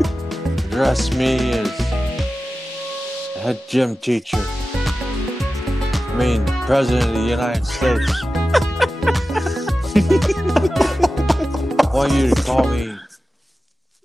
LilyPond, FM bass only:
\new Staff \with { instrumentName = "FM bass" } { \clef bass \time 4/4 \key cis \minor \tempo 4 = 112 e,8. e,8. b,,4.~ b,,16 b,,8. | r1 | fis,,8. fis,,4~ fis,,16 cis,8 fis,,8. fis,,16 cis,8~ | cis,8. cis,4~ cis,16 gis,,8 cis,8. b,,16 e,8~ |
e,8. e,4~ e,16 b,,8 e,8. e,8. | cis,8. cis,4~ cis,16 gis,,8 cis,8. cis,8. | }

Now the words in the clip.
address me as a head gym teacher, I mean, President of the United States, I want you to call me